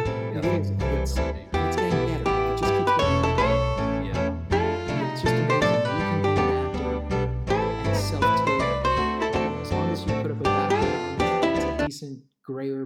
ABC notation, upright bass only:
X:1
M:4/4
L:1/8
Q:"Swing" 1/4=162
K:Am
V:1 name="Upright bass" clef=bass
A,,2 G,,2 C,,2 D,, z | E,,2 B,,,2 A,,,2 G,,,2 | E,,,2 B,,,2 A,,,2 E,,2 | F,,2 C,2 B,,2 A,,2 |
G,,2 E,,2 D,,2 B,,,2 | A,,,2 G,,,2 A,,,2 C,,2 | D,,2 E,,2 ^F,,2 A,,2 | G,,2 F,,2 E,,2 D,,2 |]